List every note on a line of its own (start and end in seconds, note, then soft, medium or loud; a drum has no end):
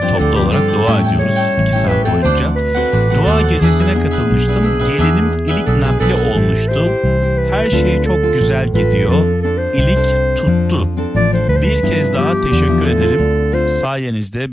0.00 0.10 G2 medium
0.00 0.17 G2 medium
0.00 0.31 F3 medium
0.00 0.31 C4 soft
0.00 0.32 D4 medium
0.00 0.19 G4 soft
0.00 0.18 C5 medium
0.00 0.20 D5 medium
0.00 0.18 D5 medium
0.18 0.49 D2 medium
0.18 0.85 D3 medium
0.18 0.36 F4 soft
0.18 0.36 G4 soft
0.18 0.35 A4 medium
0.18 0.36 C5 soft
0.18 0.35 D5 soft
0.36 0.83 F3 soft
0.36 0.83 C4 medium
0.36 0.84 D4 medium
0.36 0.44 G4 medium
0.36 0.51 G4 soft
0.36 0.52 C5 soft
0.36 0.53 D5 soft
0.52 0.83 G2 medium
0.52 0.69 F4 medium
0.52 0.69 G4 medium
0.52 0.92 A4 medium
0.52 0.68 C5 medium
0.52 0.67 D5 medium
0.68 0.85 G4 soft
0.68 0.86 C5 soft
0.68 0.86 D5 soft
0.86 1.53 A2 soft
0.86 1.47 A2 medium
0.86 1.17 G3 soft
0.86 1.17 C#4 soft
0.86 1.17 E4 medium
0.86 1.03 G4 medium
0.86 1.04 A4 medium
0.86 1.04 C#5 medium
0.86 1.03 G5 medium
1.04 1.19 A4 soft
1.04 1.20 C#5 soft
1.04 1.20 G5 soft
1.19 1.68 G3 soft
1.19 1.69 C#4 soft
1.19 1.89 C#5 medium
1.19 muted cavaquinho stroke soft
1.23 1.69 E4 medium
1.36 1.72 A4 medium
1.36 1.72 C#5 soft
1.36 1.71 G5 medium
1.57 2.16 A1 medium
1.57 2.22 E3 medium
1.72 2.03 G3 soft
1.72 2.04 C#4 soft
1.72 2.04 E4 soft
1.72 1.88 A4 soft
1.72 1.89 C#5 soft
1.72 1.89 G5 soft
1.88 2.06 G4 soft
1.88 2.06 A4 soft
1.88 2.04 B4 medium
1.88 2.05 C#5 soft
1.88 2.04 G5 soft
2.04 2.70 A3 medium
2.04 2.71 C4 medium
2.04 2.71 F#4 medium
2.04 2.22 A4 medium
2.04 2.24 A4 soft
2.04 2.23 C#5 soft
2.04 2.23 G5 medium
2.22 2.83 D2 medium
2.22 2.91 D3 soft
2.22 2.57 D4 medium
2.22 2.38 C5 medium
2.22 2.57 C5 medium
2.22 2.58 D5 medium
2.22 2.58 F#5 medium
2.56 3.26 B4 medium
2.56 muted cavaquinho stroke soft
2.74 3.05 A3 medium
2.74 3.05 C4 medium
2.74 3.06 F#4 medium
2.74 2.91 C5 soft
2.74 2.92 D5 medium
2.74 2.92 F#5 medium
2.92 3.23 A1 medium
2.92 3.59 A2 medium
2.92 3.09 D4 soft
2.92 3.09 C5 soft
2.92 3.10 D5 soft
2.92 3.09 F#5 soft
3.10 3.57 A3 medium
3.10 3.57 C4 medium
3.10 3.57 F#4 medium
3.10 3.27 C5 soft
3.10 3.27 D5 soft
3.10 3.27 F#5 soft
3.24 3.56 D#2 medium
3.24 3.43 D4 medium
3.24 3.62 A4 medium
3.24 3.44 C5 medium
3.24 3.43 D5 medium
3.29 3.42 F#5 medium
3.43 3.61 C5 soft
3.43 3.61 D5 soft
3.43 3.60 F#5 soft
3.60 4.20 E2 medium
3.60 4.27 E3 soft
3.60 3.91 B3 soft
3.60 3.78 D4 medium
3.60 3.91 D4 soft
3.60 5.66 G#4 medium
3.60 3.79 G#4 medium
3.60 3.92 G#4 medium
3.60 3.79 B4 medium
3.60 3.78 E5 medium
3.79 3.94 G#4 soft
3.79 3.94 B4 soft
3.79 3.95 E5 soft
3.95 4.42 B3 soft
3.95 4.42 D4 medium
3.95 4.42 G#4 soft
3.95 muted cavaquinho stroke soft
4.11 4.46 G#4 soft
4.11 4.46 B4 medium
4.11 4.45 E5 medium
4.30 4.89 B1 medium
4.30 4.95 B2 soft
4.47 4.77 B3 soft
4.47 4.77 D4 medium
4.47 4.77 G#4 soft
4.47 4.63 G#4 soft
4.47 4.64 B4 soft
4.47 4.64 E5 soft
4.63 4.80 D4 soft
4.63 4.81 G#4 soft
4.63 4.80 B4 soft
4.63 4.78 E5 soft
4.80 4.93 B3 medium
4.80 4.93 D4 soft
4.80 4.93 G#4 medium
4.80 4.98 G#4 soft
4.80 4.97 B4 medium
4.80 4.97 E5 medium
4.98 5.57 E2 medium
4.98 5.64 E3 soft
4.98 5.32 B3 medium
4.98 5.31 D4 medium
4.98 5.32 D4 soft
4.98 5.32 G#4 medium
4.98 5.32 B4 medium
4.98 5.32 E5 medium
5.32 muted cavaquinho stroke soft
5.48 5.79 B3 soft
5.48 5.79 D4 medium
5.48 5.66 G#4 soft
5.48 5.79 G#4 medium
5.48 5.66 B4 medium
5.48 5.65 E5 medium
5.66 5.97 B1 medium
5.66 6.33 B2 soft
5.66 5.83 D4 soft
5.66 5.83 G#4 soft
5.66 5.83 A4 medium
5.66 5.83 B4 soft
5.66 5.82 E5 soft
5.83 6.31 B3 medium
5.83 6.31 D4 medium
5.83 6.00 G#4 medium
5.83 6.00 G#4 soft
5.83 6.31 G#4 medium
5.83 6.00 B4 soft
5.83 6.00 E5 soft
6.00 6.30 B1 medium
6.00 6.17 D4 medium
6.00 6.17 G#4 medium
6.00 6.70 A4 medium
6.00 6.17 B4 medium
6.00 6.16 E5 medium
6.17 6.35 G#4 soft
6.17 6.34 B4 soft
6.17 6.34 E5 soft
6.35 6.94 A1 medium
6.35 7.01 A3 medium
6.35 6.65 E4 soft
6.35 6.65 G4 soft
6.35 6.65 C5 medium
6.68 6.81 E4 soft
6.68 6.81 G4 soft
6.68 7.39 C5 medium
6.68 6.81 C5 soft
6.85 7.15 E4 medium
6.85 7.15 G4 medium
6.85 7.16 C5 medium
7.04 7.62 C2 medium
7.04 7.70 E3 medium
7.22 7.68 E4 soft
7.22 7.68 G4 medium
7.22 7.68 C5 medium
7.38 8.05 B4 medium
7.72 8.31 D2 medium
7.72 8.38 D3 medium
7.72 8.05 C4 soft
7.72 8.05 F4 medium
7.72 8.05 A4 medium
8.06 8.57 A4 medium
8.23 8.69 C4 soft
8.23 8.70 F4 medium
8.23 8.70 A4 medium
8.41 8.70 A1 medium
8.41 9.07 A2 medium
8.74 9.04 A1 medium
8.74 9.07 C4 soft
8.74 9.07 F4 soft
8.74 9.07 A4 medium
8.74 9.11 B4 medium
9.08 9.67 F2 medium
9.08 9.75 F3 medium
9.08 9.31 C4 soft
9.08 9.31 D4 soft
9.08 9.41 A4 medium
9.08 9.31 A4 medium
9.42 9.76 C4 soft
9.42 9.76 D4 medium
9.42 9.59 A4 medium
9.42 9.76 A4 medium
9.58 10.86 C5 medium
9.78 10.36 C2 medium
9.78 10.43 C3 medium
9.96 10.41 C4 medium
9.96 10.41 D4 soft
9.96 10.42 A4 soft
10.47 11.05 F2 medium
10.47 11.12 F3 medium
10.47 10.93 C4 medium
10.47 10.93 D4 medium
10.47 10.93 A4 medium
10.97 11.26 C4 medium
10.97 11.26 D4 medium
10.97 11.26 A4 medium
11.15 11.44 A1 medium
11.15 11.80 F3 medium
11.15 11.31 D5 medium
11.32 11.78 C4 medium
11.32 11.78 D4 medium
11.32 11.78 A4 medium
11.32 11.49 C5 medium
11.48 11.77 D2 medium
11.48 11.57 B4 medium
11.56 11.65 C5 medium
11.64 12.18 B4 medium
11.83 12.48 G2 soft
11.83 12.41 G2 medium
11.83 12.12 F3 soft
11.83 12.12 B3 medium
11.83 12.12 E4 medium
12.15 12.62 F3 soft
12.15 12.62 B3 medium
12.15 12.63 E4 medium
12.15 12.87 G4 medium
12.51 13.10 E2 medium
12.51 13.16 D3 medium
12.68 12.97 F3 medium
12.68 12.98 B3 medium
12.68 12.98 E4 medium
12.85 13.55 A4 medium
13.01 13.48 C4 medium
13.01 13.48 F4 soft
13.01 13.48 A4 medium
13.18 13.78 D2 medium
13.18 13.84 D3 medium
13.52 13.85 C4 medium
13.52 13.85 F4 medium
13.52 13.85 A4 medium
13.52 13.85 C5 medium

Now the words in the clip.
toplu olarak dua ediyoruz 2 saat boyunca. Dua gecesine katılmıştım. Gelinim ilik nakli olmuştu. Her şey çok güzel gidiyor. İlik tuttu. Bir kez daha teşekkür ederim. Sayenizde